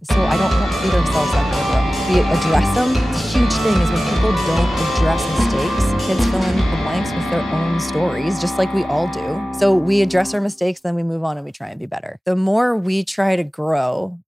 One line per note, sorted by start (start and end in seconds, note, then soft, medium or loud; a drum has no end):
0.09 0.49 D2 medium
0.09 0.90 D3 medium
0.09 0.91 A3 medium
0.09 0.93 D4 medium
0.09 0.92 F#4 medium
0.09 0.32 D5 medium
0.09 kick medium
0.29 0.72 E5 medium
0.29 closed hi-hat medium
0.51 0.89 C2 medium
0.51 kick loud
0.51 cross-stick medium
0.70 1.12 D5 medium
0.70 closed hi-hat medium
0.83 cross-stick medium
0.90 1.30 B1 medium
0.90 1.51 B2 medium
0.90 1.52 F#3 medium
0.90 1.52 B3 medium
0.90 1.54 D4 medium
0.90 1.53 F#4 medium
0.90 kick medium
1.12 1.31 B4 medium
1.12 closed hi-hat medium
1.33 1.52 B1 medium
1.33 1.51 A4 medium
1.33 kick medium
1.33 cross-stick medium
1.52 2.10 C2 medium
1.52 3.13 C3 medium
1.52 3.14 E3 medium
1.52 3.14 G3 medium
1.52 3.15 C4 medium
1.52 2.70 G4 medium
1.52 3.15 G4 medium
1.52 closed hi-hat medium
1.73 kick loud
1.93 closed hi-hat medium
2.14 2.52 C2 medium
2.14 kick medium
2.14 cross-stick medium
2.34 closed hi-hat medium
2.45 cross-stick medium
2.54 2.73 G2 medium
2.54 kick medium
2.74 closed hi-hat medium
2.95 3.33 A1 medium
2.95 kick medium
2.95 cross-stick medium
3.16 closed hi-hat medium
3.34 3.73 D2 medium
3.34 4.14 D3 medium
3.34 4.15 A3 medium
3.34 4.18 D4 medium
3.34 4.16 F#4 medium
3.34 3.56 D5 medium
3.34 kick medium
3.54 3.96 E5 medium
3.54 closed hi-hat medium
3.76 4.14 D2 medium
3.76 kick medium
3.76 cross-stick medium
3.95 4.34 D5 medium
3.95 closed hi-hat medium
4.07 cross-stick medium
4.16 4.54 B1 medium
4.16 4.74 B2 medium
4.16 4.76 F#3 medium
4.16 4.76 B3 medium
4.16 4.77 D4 medium
4.16 4.77 F#4 medium
4.16 kick medium
4.34 4.74 B4 medium
4.34 closed hi-hat medium
4.57 4.76 B1 medium
4.57 kick medium
4.57 cross-stick medium
4.74 5.34 C2 medium
4.74 6.36 C3 medium
4.74 6.37 E3 medium
4.74 6.38 G3 medium
4.74 6.38 E4 medium
4.74 6.13 C5 medium
4.74 closed hi-hat medium
4.78 6.38 G4 medium
4.97 kick loud
5.18 closed hi-hat medium
5.38 5.76 C2 medium
5.38 kick medium
5.38 snare medium
5.58 closed hi-hat medium
5.78 5.97 G2 medium
5.78 kick medium
5.99 closed hi-hat medium
6.19 6.57 C2 medium
6.19 kick medium
6.19 snare medium
6.40 snare soft
6.49 floor tom medium
6.57 10.29 C2 medium
6.57 10.31 C3 medium
6.57 10.31 E3 medium
6.57 10.33 G3 medium
6.57 10.34 C4 medium
6.57 10.34 E4 medium
6.57 kick medium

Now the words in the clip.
So I don't we don't beat ourselves up over them. We address them. It's a huge thing is when people don't address mistakes, kids fill in the blanks with their own stories just like we all do. So we address our mistakes then we move on and we try and be better. The more we try to grow,